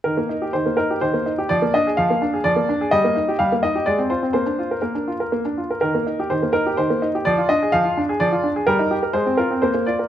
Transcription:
\new Staff \with { instrumentName = "Grand piano" } { \time 3/4 \key ees \major \tempo 4 = 125 << { bes'4 c''8 bes'8 c''4 | d''8 ees''8 f''4 d''4 | ees''4 f''8 ees''8 d''8 c''8 | c''4 bes'4 r4 |
bes'4 c''8 bes'8 c''4 | d''8 ees''8 f''4 d''4 | bes'4 c''8 bes'8 c''8 d''8 | } \\ { ees16 bes16 ees'16 g'16 ees16 bes16 ees'16 g'16 ees16 bes16 ees'16 g'16 | f16 bes16 d'16 aes'16 f16 bes16 d'16 aes'16 f16 bes16 d'16 aes'16 | g16 bes16 ees'16 g'16 g16 bes16 ees'16 g'16 aes16 c'16 f'16 c'16 | bes16 d'16 f'16 bes'16 bes16 d'16 f'16 bes'16 bes16 d'16 f'16 bes'16 |
ees16 bes16 ees'16 g'16 ees16 bes16 ees'16 g'16 ees16 bes16 ees'16 g'16 | f16 f'16 d'16 aes'16 f16 f'16 d'16 aes'16 f16 f'16 d'16 aes'16 | g16 ees'16 g'16 bes'16 aes16 c'16 f'16 c'16 bes16 bes16 f'16 bes'16 | } >> }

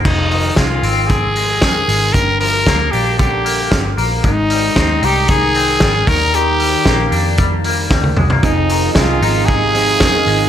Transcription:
<<
  \new Staff \with { instrumentName = "Trumpet" } { \time 4/4 \key f \dorian \tempo 4 = 114 ees'4 f'4 aes'2 | bes'8 bes'4 g'8 g'4. r8 | ees'4. g'8 aes'4. bes'8 | g'2 r2 |
ees'4 f'4 aes'2 | }
  \new Staff \with { instrumentName = "Transistor combo organ" } { \time 4/4 \key f \dorian r1 | r1 | r1 | r1 |
<ees' f' aes'>1 | }
  \new Staff \with { instrumentName = "Clean electric guitar" } { \time 4/4 \key f \dorian r1 | r1 | r1 | r1 |
<f c' ees' aes'>8. <c' ees' aes'>8. <f c' ees' aes'>4 <f c' ees' aes'>8 <f c' ees' aes'>4 | }
  \new Staff \with { instrumentName = "Clean electric guitar" } { \clef bass \time 4/4 \key f \dorian f,8 ees8 aes8 c'8 c8 aes8 ees8 aes8 | g,8 f8 bes8 d'8 d8 bes8 f8 bes8 | aes,8 g8 c'8 ees'8 ees8 c'8 g8 ees8 | ees8 g8 bes8 d'8 g8 bes8 g8 aes16 bes16 |
f,8 ees8 aes8 ees'8 c8 aes8 ees8 aes8 | }
  \new Staff \with { instrumentName = "Picked electric bass" } { \clef bass \time 4/4 \key f \dorian f,,4 c,8 aes,,4. f,,8 aes,,8 | g,,4 d,8 bes,,4. g,,8 bes,,8 | aes,,4 ees,8 c,4. aes,,8 ees,8~ | ees,4 bes,,8 f,4. ees,8 c,8 |
f,,4 c,8 aes,,4. f,,8 aes,,8 | }
  \new DrumStaff \with { instrumentName = "Drums" } \drummode { \time 4/4 <cymc bd>8 hho8 <hh bd sn>8 hho8 <hh bd>8 hho8 <hh bd sn>8 hho8 | <hh bd>8 hho8 <hh bd sn>8 hho8 <hh bd>8 hho8 <hh bd sn>8 hho8 | <hh bd>8 hho8 <hh bd sn>8 hho8 <hh bd>8 hho8 <hh bd sn>8 <hho bd>8 | hh8 hho8 <hh bd sn>8 hho8 <hh bd>8 hho8 <bd sn>16 tommh16 toml16 tomfh16 |
<hh bd>8 hho8 <hh bd sn>8 hho8 <hh bd>8 hho8 <hh bd sn>8 hho8 | }
>>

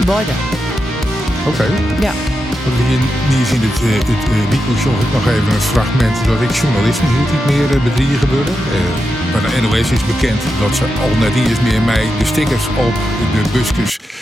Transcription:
<<
  \new Staff \with { instrumentName = "Cello" } { \time 4/4 \key c \minor \tempo 4 = 121 \tuplet 3/2 { r4 c''8 bes'8 g'8 bes'8 g'8 fis'8 f'8 ees'8 ees'4 } | ees'4 c'2 c'4 | ees'4 c'2~ c'8 r8 | f'8 d'4 d'8 f'8 d'4 c'8 |
bes8 g8 g8 bes8 ees'4 bes4 | c'8. c'8. ees'8 ees'4 f'4 | ees'4. f'4. r4 | }
  \new Staff \with { instrumentName = "Distorted electric guitar" } { \clef bass \time 4/4 \key c \minor <ees bes ees'>8 <ees bes ees'>8 <ees bes ees'>8 <ees bes ees'>8 <ees bes ees'>8 <ees bes ees'>8 <ees bes ees'>8 <ees bes ees'>8 | <c g c'>8 <c g c'>8 <c g c'>8 <c g c'>8 <c g c'>8 <c g c'>8 <c g c'>8 <c g c'>8 | <aes, ees aes>8 <aes, ees aes>8 <aes, ees aes>8 <aes, ees aes>8 <aes, ees aes>8 <aes, ees aes>8 <aes, ees aes>8 <bes, f bes>8 | <bes, f bes>8 <bes, f bes>8 <bes, f bes>8 <bes, f bes>8 <bes, f bes>8 <bes, f bes>8 <bes, f bes>8 <bes, f bes>8 |
<ees bes ees'>8 <ees bes ees'>8 <ees bes ees'>8 <ees bes ees'>8 <ees bes ees'>8 <ees bes ees'>8 <ees bes ees'>8 <ees bes ees'>8 | <c g c'>8 <c g c'>8 <c g c'>8 <c g c'>8 <c g c'>8 <c g c'>8 <c g c'>8 <c g c'>8 | <aes, ees aes>8 <aes, ees aes>8 <aes, ees aes>8 <aes, ees aes>8 <aes, ees aes>8 <aes, ees aes>8 <aes, ees aes>8 <bes, f bes>8 | }
  \new Staff \with { instrumentName = "Distorted electric guitar" } { \clef bass \time 4/4 \key c \minor <ees bes ees'>4. <ees bes ees'>2~ <ees bes ees'>8 | <c g c'>4. <c g c'>2~ <c g c'>8 | <aes, ees aes>4. <aes, ees aes>2 <bes, f bes>8~ | <bes, f bes>4 <bes, f bes>2~ <bes, f bes>8 r8 |
<ees bes ees'>4. <ees bes ees'>2~ <ees bes ees'>8 | <c g c'>4. <c g c'>2~ <c g c'>8 | <aes, ees aes>4. <aes, ees aes>2 <bes, f bes>8 | }
  \new Staff \with { instrumentName = "Overdriven electric guitar" } { \clef bass \time 4/4 \key c \minor <ees bes ees'>8 <ees bes ees'>8 <ees bes ees'>8 <ees bes ees'>8 <ees bes ees'>8 <ees bes ees'>8 <ees bes ees'>8 <ees bes ees'>8 | <c g c'>8 <c g c'>8 <c g c'>8 <c g c'>8 <c g c'>8 <c g c'>8 <c g c'>8 <c g c'>8 | <aes, ees aes>8 <aes, ees aes>8 <aes, ees aes>8 <aes, ees aes>8 <aes, ees aes>8 <aes, ees aes>8 <aes, ees aes>8 <bes, f bes>8 | <bes, f bes>8 <bes, f bes>8 <bes, f bes>8 <bes, f bes>8 <bes, f bes>8 <bes, f bes>8 <bes, f bes>8 <bes, f bes>8 |
<ees bes ees'>8 <ees bes ees'>8 <ees bes ees'>8 <ees bes ees'>8 <ees bes ees'>8 <ees bes ees'>8 <ees bes ees'>8 <ees bes ees'>8 | <c g c'>8 <c g c'>8 <c g c'>8 <c g c'>8 <c g c'>8 <c g c'>8 <c g c'>8 <c g c'>8 | <aes, ees aes>8 <aes, ees aes>8 <aes, ees aes>8 <aes, ees aes>8 <aes, ees aes>8 <aes, ees aes>8 <aes, ees aes>8 <bes, f bes>8 | }
  \new Staff \with { instrumentName = "Picked electric bass" } { \clef bass \time 4/4 \key c \minor bes,,8 bes,,8 bes,,8 bes,,8 bes,,8 f,8 bes,,8 aes,8 | c,8 c,8 c,8 c,8 g,,4 c,8 c,8 | aes,,8 aes,,8 aes,,8 aes,,8 aes,,8 ees,8 aes,,8 bes,,8 | bes,,8 bes,,8 bes,,8 bes,,8 f,,4 bes,,8 bes,,8 |
bes,,8 bes,,8 bes,,8 bes,,8 bes,,8 f,8 bes,,8 d,8 | c,8 c,8 c,8 c,8 g,,4 c,8 g,,8 | aes,,8 aes,,8 aes,,8 aes,,8 aes,,8 ees,8 aes,,8 bes,,8 | }
  \new DrumStaff \with { instrumentName = "Drums" } \drummode { \time 4/4 <cymc bd>16 sn16 cymc8 <cymc sn>8 <cymc bd>8 <cymc bd>8 <cymc bd>8 sn16 tommh16 toml16 tomfh16 | <cymc bd>8 bd8 <cymc sn>4 cymc4 <cymc sn>8 bd8 | <cymc bd>8 bd8 <cymc sn>4 cymc4 <cymc sn>8 bd8 | <cymc bd>8 bd8 <cymc sn>4 cymc4 <cymc sn>8 bd8 |
<cymc bd>8 bd8 <cymc sn>4 cymc4 sn8 toml16 tomfh16 | <cymc bd>8 bd8 <cymc sn>4 cymc4 <cymc sn>8 bd8 | <cymc bd>8 bd8 <cymc sn>4 cymc4 <cymc sn>8 bd8 | }
>>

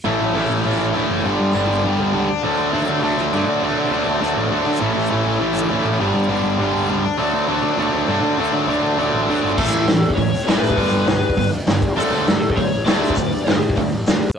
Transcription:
<<
  \new Staff \with { instrumentName = "Lead electric guitar" } { \time 4/4 \key d \major \tempo 4 = 201 r1 | r1 | r1 | r1 |
r1 | r1 | r1 | r1 |
a'2 cis''4 cis''8 b'8~ | b'2~ b'8 r4. | a'2 cis''4 d''8 d''8~ | d''4. r2 r8 | }
  \new Staff \with { instrumentName = "Distorted electric guitar" } { \clef bass \time 4/4 \key d \major <a, e a cis' e'>4 <a, e a cis' e'>4 <a, e a cis' e'>4 <a, e a cis' e'>4 | <g, d g b d'>4 <g, d g b d'>4 <g, d g b d'>4 <g, d g b d'>8 r8 | <d fis a d'>4 <d fis a d'>4 <d fis a d'>4 <d fis a d'>4 | <d fis a d'>4 <d fis a d'>4 <d fis a d'>4 <d fis a d'>4 |
<a, e a cis' e'>4 <a, e a cis' e'>4 <a, e a cis' e'>4 <a, e a cis' e'>4 | <g, d g b d'>4 <g, d g b d'>4 <g, d g b d'>4 <g, d g b d'>8 r8 | <d fis a d'>4 <d fis a d'>4 <d fis a d'>4 <d fis a d'>4 | <d fis a d'>4 <d fis a d'>4 <d fis a d'>4 <d fis a d'>4 |
<a, e a>4 <a, e>8 r8 <a, e>8 r8 <a, e a>4 | <g, d g>4 <g, d>8 r8 <g, d>8 r8 <g, d>8 r8 | <d fis a>4 <d fis>8 r8 <d fis>8 r8 <d fis a>4 | <d fis>8 r8 <d fis>8 r8 <d fis>8 r8 <d fis>8 r8 | }
  \new Staff \with { instrumentName = "Overdriven electric guitar" } { \clef bass \time 4/4 \key d \major <a, e a>4 <a, e a>4 <a, e a>4 <a, e a>4 | <g, d g>4 <g, d g>4 <g, d g>4 <g, d g>8 r8 | <d a d'>4 <d a d'>4 <d a d'>4 <d a d'>4 | <d a d'>4 <d a d'>4 <d a d'>4 <d a d'>4 |
<a, e a>4 <a, e a>4 <a, e a>4 <a, e a>4 | <g, d g>4 <g, d g>4 <g, d g>4 <g, d g>8 r8 | <d a d'>4 <d a d'>4 <d a d'>4 <d a d'>4 | <d a d'>4 <d a d'>4 <d a d'>4 <d a d'>4 |
<a, e a>4 <a, e>8 r8 <a, e>8 r8 <a, e a>4 | <g, d g>4 <g, d>8 r8 <g, d>8 r8 <g, d>8 r8 | <d a d'>4 <d a>8 r8 <d a>8 r8 <d a d'>4 | <d a>8 r8 <d a>8 r8 <d a>8 r8 <d a>8 r8 | }
  \new Staff \with { instrumentName = "Picked electric bass" } { \clef bass \time 4/4 \key d \major a,,8 a,,8 a,,8 a,,8 a,,8 a,,8 d,8 fis,,8 | g,,8 g,8 g,,8 g,,8 g,,8 d,8 cis,8 d,8 | d,8 d,8 d,8 d,8 d,8 d,8 g,8 d8 | d,8 d8 d,8 d,8 d,8 a,,8 d,8 d8 |
a,,8 a,,8 a,,8 a,,8 a,,8 a,,8 d,8 a,8 | g,,8 g,8 g,,8 g,,8 g,,8 d,8 cis,8 d,8 | d,8 d,8 d,8 d,8 d,8 d,8 g,8 d8 | d,8 d8 d,8 d,8 d,8 a,,8 d,8 g,,8 |
a,,8 a,,8 d,8 e,8 a,,8 e,,8 a,,8 a,,8 | g,,8 g,,8 b,,8 d,8 g,,8 d,8 g,,8 d,8 | d,8 d,8 g,8 a,8 d,8 a,,8 d,8 d,8 | d,8 d,8 g,8 a,8 d,8 a,,8 d,8 d,8 | }
  \new DrumStaff \with { instrumentName = "Drums" } \drummode { \time 4/4 r4 r4 r4 r4 | r4 r4 r4 r4 | r4 r4 r4 r4 | r4 r4 r4 r4 |
r4 r4 r4 r4 | r4 r4 r4 r4 | r4 r4 r4 r4 | r4 r4 r4 r4 |
<cymc bd>8 hho8 <hho sn>8 hho16 bd16 <hho bd>8 hho8 <hho sn>8 hho16 bd16 | <hho bd>8 hho8 <hho sn>8 hho16 bd16 <hho bd>8 hho8 <hho sn>8 <hho bd>8 | hho8 hho8 <hho sn>8 hho16 bd16 <hho bd>8 hho8 <hho sn>8 hho16 bd16 | <hho bd>8 hho8 <hho sn>8 hho16 bd16 <hho bd>8 hho8 <hho sn>8 hho8 | }
>>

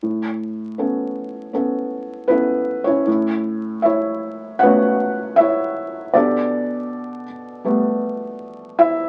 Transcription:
<<
  \new Staff \with { instrumentName = "Felt piano" } { \time 4/4 \key a \major \tempo 4 = 79 r2. <b e' b'>8. <cis' e' cis''>16~ | <cis' e' cis''>4 <e' cis'' e''>4 <fis' b' cis'' fis''>4 <e' cis'' e''>4 | <d' g' a' d''>4. r2 <e' e''>8 | }
  \new Staff \with { instrumentName = "Felt piano" } { \time 4/4 \key a \major a,4 <b cis' a'>4 <b cis' a'>4 <cis' a'>4 | a,2 <a b cis'>2 | b,2 <g a b>2 | }
>>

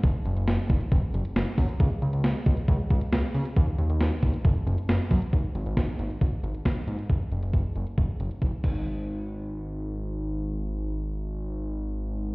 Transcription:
<<
  \new Staff \with { instrumentName = "Analog synth bass" } { \clef bass \time 4/4 \key fis \mixolydian \tempo 4 = 136 fis,,16 r16 fis,,16 fis,,16 fis,,16 r16 fis,,16 r16 fis,,16 r16 fis,,16 r16 fis,,16 r16 fis,16 r16 | cis,16 r16 cis,16 cis,16 cis,16 r16 cis,16 r16 cis,16 r16 cis,16 r16 cis,16 r16 cis16 r16 | dis,16 r16 dis,16 dis,16 dis,16 r16 dis,16 r16 fis,,16 r16 fis,,16 r16 fis,,16 r16 fis,16 r16 | gis,,16 r16 gis,,16 gis,,16 gis,,16 r16 gis,,16 r16 gis,,16 r16 gis,,16 r16 gis,,16 r16 gis,16 r16 |
fis,,16 r16 fis,,16 fis,,16 fis,,16 r16 fis,,16 r16 fis,,16 r16 fis,,16 r16 fis,,16 r16 gis,,8~ | gis,,1~ | gis,,1 | }
  \new DrumStaff \with { instrumentName = "Drums" } \drummode { \time 4/4 <hh bd>8 hh16 hh16 <hh sn>8 <hh bd>16 hh16 <hh bd>8 hh16 hh16 <hh sn>8 <hho bd>16 hh16 | <hh bd>8 hh16 hh16 <hh sn>8 <hh bd>16 hh16 <hh bd>8 <hh bd>16 hh16 <hh sn>8 hho16 hh16 | <hh bd>8 hh16 hh16 <hh sn>8 <hho bd>16 hh16 <hh bd>8 hh16 hh16 <hh sn>8 <hho bd>16 hh16 | <hh bd>8 hh16 hh16 <hh bd sn>8 hh16 hh16 <hh bd>8 hh16 hh16 <hh bd sn>8 hh16 hh16 |
<hh bd>8 hh16 hh16 <hh bd>8 hh16 hh16 <hh bd>8 hh16 hh16 <hh bd>8 <cymc bd>8 | r4 r4 r4 r4 | r4 r4 r4 r4 | }
>>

